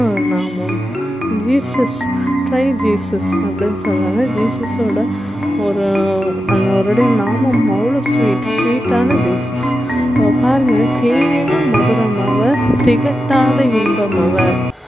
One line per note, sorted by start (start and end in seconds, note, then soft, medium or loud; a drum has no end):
0.00 0.18 A2 medium
0.16 0.41 F#3 medium
0.16 0.51 D4 medium
0.56 0.97 A2 medium
0.69 0.86 E4 medium
0.95 1.20 C#3 medium
0.95 1.12 F#4 medium
1.21 1.46 F#2 medium
1.21 1.56 E4 medium
1.61 1.85 B2 medium
1.74 1.92 C#4 medium
2.01 2.38 F#2 medium
2.01 2.18 B3 medium
2.27 2.61 C#4 medium
2.40 2.64 F#2 medium
2.79 3.04 F#2 medium
2.79 3.14 C#4 medium
3.18 3.43 F#2 medium
3.33 3.50 E4 medium
3.58 3.70 F#2 medium
3.58 3.76 F#4 medium
3.85 4.21 G2 medium
3.85 4.19 D4 medium
4.24 4.61 B2 medium
4.38 4.55 C#4 medium
4.63 4.89 G2 medium
4.63 4.81 B3 medium
4.90 5.24 D4 medium
5.03 5.45 G2 medium
5.43 5.67 E3 medium
5.43 5.77 D4 medium
5.83 6.23 G2 medium
5.95 6.13 E4 medium
6.22 6.46 F#2 medium
6.22 6.39 F#4 medium
6.47 6.84 B2 medium
6.47 6.83 E4 medium
6.47 frame drum medium
6.88 7.24 B2 medium
7.00 7.18 C#4 medium
7.00 frame drum soft
7.27 7.51 A2 medium
7.27 7.44 B3 medium
7.27 frame drum soft
7.53 7.88 D4 medium
7.53 frame drum medium
7.66 8.03 B2 medium
8.05 8.42 B2 loud
8.05 8.40 D4 medium
8.33 frame drum soft
8.45 8.70 A3 medium
8.58 8.76 E4 medium
8.85 8.97 F#2 medium
8.85 9.02 F#4 medium
9.10 9.47 B2 medium
9.10 9.45 E4 medium
9.10 frame drum medium
9.51 9.87 B2 medium
9.63 9.80 C#4 medium
9.63 frame drum soft
9.90 10.14 E2 medium
9.90 10.07 B3 medium
9.90 frame drum soft
10.16 10.50 D4 medium
10.16 frame drum medium
10.30 10.66 B2 medium
10.69 11.05 B2 loud
10.69 11.03 D4 medium
10.95 frame drum medium
11.09 11.33 E3 medium
11.21 11.39 E4 medium
11.48 11.60 D3 medium
11.48 11.65 F#4 medium
11.74 12.11 B2 loud
11.74 12.09 E4 medium
11.74 frame drum medium
12.14 12.50 B2 medium
12.27 12.45 C#4 medium
12.27 frame drum soft
12.53 12.78 A2 medium
12.53 12.71 B3 medium
12.53 frame drum soft
12.79 13.15 D4 medium
12.79 frame drum medium
12.93 13.29 B2 medium
13.32 13.69 B2 loud
13.32 13.67 D4 medium
13.58 frame drum soft
13.72 13.96 A3 medium
13.86 14.03 E4 medium
14.12 14.24 F#2 loud
14.12 14.29 F#4 medium
14.38 14.70 B2 medium
14.38 14.70 E4 medium
14.38 frame drum medium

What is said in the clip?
ஒரு நாமம். ஜீசஸ் ட்ரை ஜீசஸ் அப்படின்னு சொல்கிறாங்க ஜீசஸோட ஒரு அந்த அவருடைய நாமம் அவ்வளோ ஸ்வீட் ஸ்வீட்டான ஜீசஸ் பாருங்கள் தேனிலும் மதுரம் அவர் திகட்டாத இன்பம் அவர்.